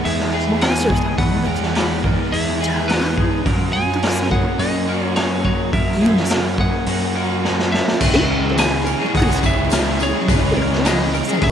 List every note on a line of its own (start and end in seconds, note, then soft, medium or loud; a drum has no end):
0.00 0.34 E2 medium
0.00 0.33 E3 medium
0.00 0.60 B3 medium
0.00 1.18 B3 medium
0.00 0.60 E4 medium
0.00 0.31 G#4 medium
0.05 0.97 E2 medium
0.05 0.89 G#3 medium
0.05 0.33 G#4 medium
0.05 0.63 E5 medium
0.05 open hi-hat medium
0.20 snare soft
0.32 1.44 G#4 medium
0.32 1.75 G#4 medium
0.32 0.60 B4 medium
0.61 2.04 B3 medium
0.61 1.73 E4 medium
0.61 0.88 A#4 medium
0.61 1.18 G#5 loud
0.61 snare loud
0.61 open hi-hat medium
0.89 1.16 E3 medium
0.89 1.74 G#3 medium
0.89 1.18 G#4 medium
0.89 kick medium
1.17 1.41 E2 loud
1.17 2.61 E2 medium
1.17 2.60 E3 medium
1.17 1.47 B4 medium
1.17 2.35 F#5 medium
1.17 kick loud
1.17 open hi-hat medium
1.45 2.16 E2 medium
1.45 2.59 G#4 medium
1.45 1.75 A#4 medium
1.62 snare soft
1.74 2.32 G#3 medium
1.74 2.31 E4 medium
1.74 2.04 B4 medium
1.74 snare medium
1.74 open hi-hat medium
2.02 3.45 B3 medium
2.02 2.88 B3 medium
2.02 2.32 A#4 medium
2.02 kick medium
2.32 3.24 E2 medium
2.32 3.17 G#3 medium
2.32 2.88 E4 medium
2.32 2.60 G#4 medium
2.32 2.91 E5 medium
2.32 open hi-hat medium
2.61 3.46 G#4 medium
2.61 2.88 B4 medium
2.88 3.46 B3 medium
2.88 3.46 E4 medium
2.88 3.16 A#4 medium
2.88 3.28 B4 medium
2.88 snare medium
2.88 open hi-hat medium
3.17 3.45 E3 medium
3.17 3.46 G#3 medium
3.17 3.45 G#4 medium
3.17 kick medium
3.45 3.69 F#2 loud
3.45 4.88 F#2 medium
3.45 4.88 F#3 medium
3.45 3.74 A#4 medium
3.45 kick loud
3.45 open hi-hat medium
3.73 4.44 F#2 medium
3.73 4.87 F#4 medium
3.73 4.02 G#4 medium
3.73 4.31 G#5 loud
4.02 4.58 A#3 medium
4.02 4.59 C#4 medium
4.02 4.31 A#4 medium
4.02 snare loud
4.02 open hi-hat medium
4.31 5.73 A#3 medium
4.31 5.15 C#4 medium
4.31 4.60 G#4 medium
4.31 4.61 F#5 medium
4.31 kick medium
4.59 5.51 F#2 loud
4.59 5.43 A#3 medium
4.59 5.15 C#4 medium
4.59 4.88 F#4 medium
4.59 5.05 D#5 medium
4.59 open hi-hat soft
4.88 6.30 F#4 medium
4.88 6.00 F#4 medium
4.88 5.16 A#4 medium
5.05 5.16 C#5 medium
5.16 6.57 C#4 medium
5.16 6.29 C#4 medium
5.16 5.45 G#4 medium
5.16 5.44 C#5 medium
5.16 snare loud
5.16 open hi-hat medium
5.44 5.72 F#3 medium
5.44 6.29 A#3 medium
5.44 5.73 F#4 medium
5.44 5.73 C#5 medium
5.44 kick medium
5.72 7.15 F#2 medium
5.72 5.96 F#2 loud
5.72 7.15 F#3 medium
5.72 6.01 A#4 medium
5.72 6.55 E5 medium
5.72 kick loud
5.72 open hi-hat soft
6.01 6.71 F#2 medium
6.01 7.14 F#4 medium
6.01 6.29 G#4 medium
6.17 snare soft
6.29 6.86 A#3 medium
6.29 6.86 C#4 medium
6.29 6.58 A#4 medium
6.29 snare loud
6.29 open hi-hat medium
6.58 8.01 A#3 medium
6.58 7.43 C#4 medium
6.58 6.87 G#4 medium
6.58 7.69 F#5 medium
6.58 kick medium
6.86 7.79 F#2 medium
6.86 7.72 A#3 medium
6.86 7.42 C#4 medium
6.86 7.16 F#4 medium
6.86 open hi-hat medium
7.15 8.01 F#4 medium
7.15 7.44 A#4 medium
7.44 8.01 C#4 medium
7.44 7.73 G#4 medium
7.44 snare medium
7.59 snare medium
7.72 7.99 F#3 medium
7.72 8.01 A#3 medium
7.72 8.01 F#4 medium
7.72 8.60 E5 medium
7.72 snare medium
7.88 snare medium
8.00 8.93 C#2 loud
8.00 8.28 C#3 medium
8.00 8.56 C#3 loud
8.00 8.16 E3 loud
8.00 8.57 G#3 loud
8.00 8.15 G#3 loud
8.00 8.17 C#4 loud
8.00 8.14 C#4 medium
8.00 8.16 E4 loud
8.00 8.14 G#4 loud
8.00 8.29 B4 loud
8.00 kick loud
8.00 crash loud
8.00 tambourine medium
8.14 8.29 E3 medium
8.14 8.29 G#3 medium
8.14 8.30 C#4 medium
8.14 8.58 C#4 medium
8.14 8.58 E4 medium
8.14 8.58 G#4 medium
8.28 8.57 C#3 medium
8.28 8.57 E3 medium
8.28 8.58 G#3 medium
8.28 8.59 C#4 medium
8.28 8.57 A#4 medium
8.57 9.69 C#3 medium
8.57 8.84 C#3 medium
8.57 8.85 E3 medium
8.57 8.86 G#3 medium
8.57 8.73 C#4 loud
8.57 8.87 C#4 loud
8.57 8.72 E4 medium
8.57 8.71 G#4 loud
8.57 8.85 B4 medium
8.57 9.17 G#5 loud
8.57 snare loud
8.57 open hi-hat medium
8.57 tambourine medium
8.71 8.86 C#4 medium
8.71 8.86 E4 medium
8.71 8.86 G#4 medium
8.85 9.28 C#3 medium
8.85 9.01 E3 medium
8.85 9.00 G#3 medium
8.85 8.99 C#4 medium
8.85 9.14 A#4 medium
8.85 muted overdriven electric guitar stroke soft
8.85 tambourine medium
8.99 9.30 E3 medium
8.99 9.29 G#3 medium
8.99 9.28 C#4 medium
8.99 9.30 C#4 medium
8.99 9.28 E4 medium
8.99 9.27 G#4 medium
9.14 9.38 C#2 loud
9.14 9.75 G#4 loud
9.14 9.45 F#5 medium
9.14 kick loud
9.14 open hi-hat medium
9.28 9.41 E3 medium
9.28 9.43 G#3 medium
9.28 9.43 C#4 medium
9.28 9.42 C#4 medium
9.28 9.42 E4 medium
9.28 9.43 G#4 medium
9.41 10.12 C#2 medium
9.41 9.68 C#3 medium
9.41 9.57 E3 medium
9.41 9.70 G#3 medium
9.41 9.56 G#3 medium
9.41 9.71 C#4 medium
9.41 9.55 C#4 medium
9.41 9.71 E4 medium
9.41 9.72 G#4 medium
9.41 9.71 B4 medium
9.41 kick medium
9.41 tambourine medium
9.46 10.03 E5 loud
9.56 9.70 E3 medium
9.56 9.71 G#3 medium
9.56 9.72 C#4 medium
9.56 tambourine soft
9.70 9.97 C#3 medium
9.70 10.13 C#3 medium
9.70 9.98 E3 loud
9.70 9.98 G#3 medium
9.70 10.00 G#3 loud
9.70 9.86 C#4 medium
9.70 10.00 C#4 medium
9.70 9.84 E4 medium
9.70 9.84 G#4 loud
9.70 10.00 A#4 medium
9.70 snare loud
9.70 open hi-hat medium
9.70 tambourine loud
9.84 9.99 C#4 medium
9.84 9.99 E4 medium
9.84 10.00 G#4 medium
9.98 10.25 C#3 medium
9.98 10.13 E3 medium
9.98 10.27 G#3 medium
9.98 10.13 G#3 medium
9.98 10.15 C#4 medium
9.98 10.12 C#4 medium
9.98 10.13 E4 medium
9.98 10.60 G#4 medium
9.98 10.12 G#4 medium
9.98 tambourine medium
10.03 10.87 C#5 loud
10.12 10.25 E3 medium
10.12 10.27 G#3 medium
10.12 10.28 C#4 medium
10.12 10.28 E4 medium
10.12 10.29 G#4 medium
10.26 11.21 C#2 loud
10.26 10.54 C#3 loud
10.26 10.70 C#3 medium
10.26 10.42 E3 loud
10.26 10.42 G#3 loud
10.26 10.84 G#3 loud
10.26 10.40 C#4 loud
10.26 10.44 C#4 loud
10.26 10.42 E4 loud
10.26 10.41 G#4 loud
10.26 10.56 B4 loud
10.26 kick loud
10.26 open hi-hat medium
10.26 tambourine medium
10.41 10.54 E3 medium
10.41 10.56 G#3 medium
10.41 10.57 C#4 medium
10.41 10.85 C#4 medium
10.41 10.84 E4 medium
10.41 10.86 G#4 medium
10.55 10.82 C#3 medium
10.55 10.83 E3 medium
10.55 10.85 G#3 medium
10.55 10.85 C#4 medium
10.55 10.85 A#4 medium
10.73 snare soft
10.83 11.10 C#3 loud
10.83 11.27 C#3 loud
10.83 11.11 E3 medium
10.83 11.13 G#3 medium
10.83 11.01 C#4 medium
10.83 11.13 C#4 loud
10.83 10.99 E4 loud
10.83 10.99 G#4 medium
10.83 11.13 B4 medium
10.83 snare loud
10.83 open hi-hat medium
10.83 tambourine loud
10.87 11.43 D#5 medium
10.99 11.14 C#4 medium
10.99 11.13 E4 medium
10.99 11.14 G#4 medium
11.11 11.50 C#3 medium
11.11 11.27 E3 medium
11.11 11.27 G#3 medium
11.11 11.26 C#4 medium
11.11 11.42 A#4 medium
11.11 muted overdriven electric guitar stroke soft
11.11 tambourine medium
11.26 11.50 E3 medium
11.26 11.50 G#3 medium
11.26 11.50 C#4 medium
11.26 11.50 E4 medium
11.26 11.50 G#4 medium
11.41 11.50 C#2 loud
11.41 11.50 G#4 loud
11.41 11.50 E5 loud
11.41 kick loud
11.41 open hi-hat medium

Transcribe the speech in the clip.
その話をしたら友達が、じゃがいもはめんどくさいよって言うんですよ。って思ってびっくりしちゃって私は。何がどうめんどくさいの？